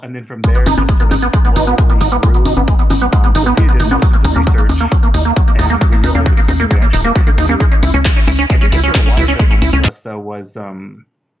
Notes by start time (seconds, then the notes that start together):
0.44 G#3, kick, closed hi-hat
0.55 B3, closed hi-hat
0.66 G#1 D#4, open hi-hat, high conga
0.77 G#1 B3, closed hi-hat, high conga
0.89 G#3, kick, closed hi-hat
1.00 B3, closed hi-hat
1.11 G#1 D#4, open hi-hat, high conga
1.22 B3, closed hi-hat
1.33 G#3, kick, closed hi-hat
1.45 B3, closed hi-hat
1.56 G#1 D#4, open hi-hat
1.67 B3, closed hi-hat
1.78 G#3, kick, closed hi-hat
1.90 B3, closed hi-hat
2.01 G#1 D#4, open hi-hat
2.12 B3, closed hi-hat
2.23 G#3, kick, closed hi-hat
2.34 B3, closed hi-hat
2.45 G#1 D#4, open hi-hat, high conga
2.57 G#1 B3, closed hi-hat, high conga
2.68 G#3, kick, closed hi-hat
2.79 B3, closed hi-hat
2.90 G#1 D#4, open hi-hat, high conga
3.01 B3, closed hi-hat
3.13 G#3, kick, closed hi-hat
3.24 B3, closed hi-hat
3.35 G#1 D#4, open hi-hat
3.46 B3, closed hi-hat
3.57 G#3, kick, closed hi-hat
3.69 B3, closed hi-hat
3.80 G#1 D#4, open hi-hat
3.91 B3, closed hi-hat, high conga
4.02 F#3, kick, closed hi-hat
4.13 A#3, closed hi-hat
4.24 D#2 D#4, open hi-hat, high conga
4.36 D#2 A#3, closed hi-hat, high conga
4.47 F#3, kick, closed hi-hat
4.58 A#3, closed hi-hat
4.69 D#2 D#4, open hi-hat, high conga
4.80 A#3, closed hi-hat
4.92 F#3, kick, closed hi-hat
5.03 A#3, closed hi-hat
5.14 D#2 D#4, open hi-hat
5.25 A#3, closed hi-hat
5.36 F#3, kick, closed hi-hat
5.48 A#3, closed hi-hat
5.59 D#2 D#4, open hi-hat
5.70 A#3, closed hi-hat
5.81 F#3, kick, closed hi-hat
5.92 A#3, closed hi-hat
6.04 D#2 D#4, open hi-hat, high conga
6.15 D#2 A#3, closed hi-hat, high conga
6.26 F#3, kick, closed hi-hat
6.37 A#3, closed hi-hat
6.48 D#2 D#4, open hi-hat, high conga
6.60 A#3, closed hi-hat
6.71 F#3, kick, closed hi-hat
6.82 A#3, closed hi-hat
6.93 D#1 D#4, open hi-hat
7.04 A#3, closed hi-hat
7.16 F#3, kick, closed hi-hat
7.27 A#3, closed hi-hat
7.38 D#2 D#4, open hi-hat
7.49 A#3, closed hi-hat, high conga
7.60 G#3, kick, closed hi-hat
7.71 C#4, closed hi-hat
7.83 C#2 E4, open hi-hat, high conga
7.94 C#2 C#4, closed hi-hat, high conga
8.05 G#3, kick, clap, closed hi-hat
8.16 C#4, closed hi-hat
8.27 C#2 E4, open hi-hat, high conga
8.39 C#4, closed hi-hat
8.50 G#3, kick, closed hi-hat
8.61 C#4, closed hi-hat
8.72 C#2 E4, open hi-hat
8.83 C#4, closed hi-hat
8.95 G#3, kick, clap, closed hi-hat
9.06 C#4, closed hi-hat
9.17 C#2 E4, open hi-hat
9.28 C#4, closed hi-hat
9.39 G#3, kick, closed hi-hat
9.51 C#4, closed hi-hat
9.62 C#2 E4, open hi-hat, high conga
9.73 C#2 C#4, closed hi-hat, high conga
9.84 G#3, kick, clap, closed hi-hat